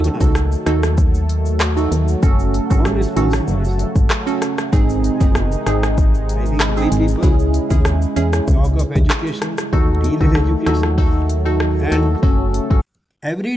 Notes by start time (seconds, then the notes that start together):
Already playing: D#3 F#3 A3 D#4 F#4 A4
0.04 closed hi-hat, shaker
0.20 C#2 D#4 F#4 A4, kick, shaker
0.35 cross-stick, shaker
0.52 shaker
0.66 D#2 D#4 F#4 A4, cross-stick, closed hi-hat, shaker
0.83 cross-stick, shaker
0.98 kick, shaker
1.14 shaker
1.29 closed hi-hat, shaker
1.46 shaker
1.60 cross-stick, clap, shaker
1.77 D#4 F#4 A4, shaker
1.92 D#2, closed hi-hat, shaker
2.08 shaker
2.23 F#1 C#3 C#4 F#4 A4, kick, shaker
2.39 shaker
2.54 closed hi-hat, shaker
2.70 G#1 C#4 F#4 A4, kick, shaker
2.85 cross-stick, shaker
3.02 shaker
3.16 A1 C#4 F#4 A4, closed hi-hat, shaker
3.33 cross-stick, shaker
3.48 F#1, shaker
3.64 shaker
3.79 closed hi-hat, shaker
3.96 G#1, kick, shaker
4.10 cross-stick, clap, shaker
4.27 C#4 F#4 A4, shaker
4.42 cross-stick, closed hi-hat, shaker
4.58 cross-stick, shaker
4.72 G#1 C3 D#3 G#3 C4 D#4 G#4, kick, shaker
4.89 shaker
5.04 closed hi-hat, shaker
5.20 F#1 C4 D#4 G#4, kick, shaker
5.35 cross-stick, shaker
5.52 shaker
5.66 G#1 C4 D#4 G#4, cross-stick, closed hi-hat, shaker
5.83 cross-stick, shaker
5.98 kick, shaker
6.14 shaker
6.29 closed hi-hat, shaker
6.46 shaker
6.60 cross-stick, clap, shaker
6.77 C4 D#4 G#4, shaker
6.92 G#1, closed hi-hat, shaker
7.08 shaker
7.23 C#2 C#3 C#4 E4 G#4, kick, shaker
7.39 shaker
7.54 closed hi-hat, shaker
7.70 D#2 C#4 E4 G#4, kick, shaker
7.85 cross-stick, shaker
8.02 shaker
8.16 E2 C#4 E4 G#4, closed hi-hat, shaker
8.33 cross-stick, shaker
8.48 C#2, kick, shaker
8.64 shaker
8.79 closed hi-hat, shaker
8.95 D#2, kick, shaker
9.10 cross-stick, clap, shaker
9.27 shaker
9.42 cross-stick, closed hi-hat, shaker
9.58 cross-stick, shaker
9.73 D#2 D#3 F#3 A3 D#4 F#4 A4, kick
10.04 closed hi-hat
10.20 C#2 D#4 F#4 A4, kick
10.35 cross-stick
10.66 D#2 D#4 F#4 A4, cross-stick, closed hi-hat
10.83 cross-stick
10.98 D#4 F#4 A4, kick
11.29 closed hi-hat
11.45 D#4 F#4 A4
11.60 cross-stick
11.91 D#2 D#4 F#4 A4, closed hi-hat
12.23 F#1 C#3 A3 C#4 F#4 A4, kick
12.54 closed hi-hat
12.70 G#1 C#4 F#4 A4, kick